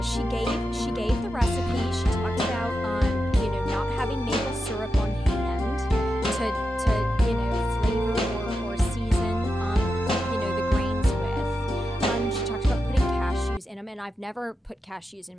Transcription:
0.00 1.37 A#1 medium
0.00 0.12 A#3 medium
0.00 1.37 A#3 medium
0.00 0.13 A#4 loud
0.00 1.39 D5 medium
0.00 1.37 F5 medium
0.00 1.39 C6 medium
0.12 0.43 A#3 medium
0.12 0.48 G4 medium
0.12 closed hi-hat soft
0.44 0.75 A#3 medium
0.44 1.18 F4 medium
0.44 cross-stick loud
0.44 closed hi-hat medium
0.77 1.08 A#3 soft
0.77 closed hi-hat soft
1.09 1.40 A#3 medium
1.09 kick medium
1.09 closed hi-hat soft
1.41 2.98 F1 loud
1.41 2.04 F3 medium
1.41 1.78 F4 medium
1.41 3.32 A4 medium
1.41 3.32 E5 medium
1.41 3.32 F5 medium
1.41 3.32 C6 medium
1.41 kick loud
1.41 crash medium
1.73 2.35 C4 soft
1.73 2.09 G4 medium
1.73 snare soft
1.73 closed hi-hat soft
2.05 2.67 F3 medium
2.05 2.40 A4 medium
2.05 kick medium
2.05 closed hi-hat medium
2.37 2.99 C4 medium
2.37 3.38 C5 loud
2.37 snare loud
2.37 closed hi-hat medium
2.69 3.31 F3 medium
2.69 closed hi-hat soft
3.01 3.32 F1 medium
3.01 3.32 C4 medium
3.01 kick loud
3.01 closed hi-hat medium
3.32 4.90 G1 loud
3.32 5.22 G3 medium
3.32 7.15 A#3 medium
3.32 4.63 A#4 medium
3.32 7.14 G5 medium
3.32 5.24 A5 medium
3.32 5.24 D6 medium
3.32 kick loud
3.32 closed hi-hat medium
3.65 4.27 D4 soft
3.65 snare soft
3.65 closed hi-hat soft
3.97 4.60 G4 medium
3.97 4.12 A4 loud
3.97 closed hi-hat medium
4.29 4.92 D4 medium
4.29 4.60 G4 medium
4.29 snare loud
4.29 closed hi-hat medium
4.62 5.24 G4 soft
4.62 5.07 G4 medium
4.62 snare soft
4.62 closed hi-hat soft
4.94 5.24 A#1 medium
4.94 5.25 D4 medium
4.94 kick loud
4.94 closed hi-hat medium
5.26 6.83 C2 loud
5.26 5.89 C3 medium
5.26 5.61 F4 medium
5.26 11.00 F5 medium
5.26 7.17 C6 medium
5.26 kick loud
5.26 closed hi-hat loud
5.58 6.20 G3 medium
5.58 5.91 G4 medium
5.58 closed hi-hat soft
5.90 6.54 C3 medium
5.90 6.25 A4 medium
5.90 kick medium
5.90 closed hi-hat medium
6.22 6.85 G3 medium
6.22 7.21 C5 loud
6.22 snare loud
6.22 closed hi-hat medium
6.54 7.17 C3 medium
6.54 closed hi-hat soft
6.87 7.17 A1 medium
6.87 7.18 G3 medium
6.87 kick medium
6.87 closed hi-hat medium
7.18 8.76 A#1 medium
7.18 7.81 A#3 medium
7.18 8.48 A#4 medium
7.18 9.09 C5 medium
7.18 9.09 D6 medium
7.18 kick loud
7.18 closed hi-hat medium
7.51 8.12 F4 soft
7.51 snare soft
7.51 closed hi-hat soft
7.83 8.44 A#3 medium
7.83 8.13 A4 loud
7.83 kick medium
7.83 closed hi-hat medium
8.14 8.77 F4 medium
8.14 8.48 G4 medium
8.14 snare loud
8.14 closed hi-hat medium
8.46 9.09 A#3 soft
8.46 8.96 F4 medium
8.46 snare soft
8.46 closed hi-hat soft
8.78 9.10 G1 medium
8.78 9.10 F4 soft
8.78 kick medium
8.78 closed hi-hat medium
9.10 10.68 F1 loud
9.10 9.74 F3 medium
9.10 9.46 F4 medium
9.10 11.02 C5 medium
9.10 12.94 A5 medium
9.10 11.02 E6 medium
9.10 kick loud
9.10 closed hi-hat loud
9.43 10.05 C4 soft
9.43 9.77 G4 medium
9.43 closed hi-hat soft
9.75 10.38 F3 medium
9.75 10.09 A4 medium
9.75 kick medium
9.75 closed hi-hat medium
10.07 10.71 C4 medium
10.07 11.03 C5 loud
10.07 snare loud
10.07 closed hi-hat medium
10.40 11.02 F3 medium
10.40 closed hi-hat soft
10.72 11.02 F1 medium
10.72 11.03 C4 medium
10.72 kick medium
10.72 closed hi-hat medium
11.03 12.61 G1 medium
11.03 11.67 G3 medium
11.03 12.95 A#4 medium
11.03 12.29 A#4 medium
11.03 13.57 G5 medium
11.03 12.95 D6 medium
11.03 kick loud
11.03 closed hi-hat medium
11.36 11.99 D4 soft
11.36 closed hi-hat soft
11.68 12.32 G3 medium
11.68 11.99 F4 loud
11.68 closed hi-hat medium
12.00 12.64 D4 medium
12.00 12.77 G4 loud
12.00 snare loud
12.00 closed hi-hat medium
12.33 12.95 G3 soft
12.33 snare soft
12.33 closed hi-hat soft
12.65 12.95 A#1 medium
12.65 12.96 D4 medium
12.65 kick medium
12.65 closed hi-hat medium
12.96 13.57 C2 loud
12.96 13.57 C3 medium
12.96 13.57 A#3 medium
12.96 13.33 F4 medium
12.96 13.57 F5 medium
12.96 13.57 C6 medium
12.96 kick loud
12.96 closed hi-hat loud
13.30 13.57 G3 medium
13.30 13.57 G4 medium
13.30 closed hi-hat soft

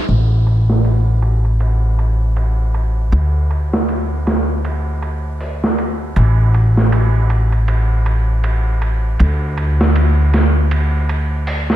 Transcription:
0.08 3.09 A1 medium
0.08 ride medium
0.47 ride medium
0.69 snare soft
0.84 ride medium
1.22 ride medium
1.45 ride soft
1.60 ride medium
1.99 ride medium
2.36 ride medium
2.74 ride medium
3.12 6.13 D2 medium
3.12 ride medium
3.51 ride medium
3.73 snare medium
3.89 ride medium
4.27 snare soft
4.27 ride medium
4.65 ride medium
5.02 ride medium
5.41 open hi-hat medium
5.64 snare soft
5.78 ride medium
6.16 9.17 A1 medium
6.16 ride medium
6.54 ride medium
6.77 snare soft
6.92 ride medium
7.30 ride medium
7.52 ride soft
7.68 ride medium
8.06 ride medium
8.44 ride medium
8.82 ride medium
9.20 11.75 D2 medium
9.20 ride medium
9.57 ride medium
9.81 snare medium
9.96 ride medium
10.34 snare soft
10.34 ride medium
10.71 ride medium
11.09 ride medium
11.47 open hi-hat medium
11.70 snare soft

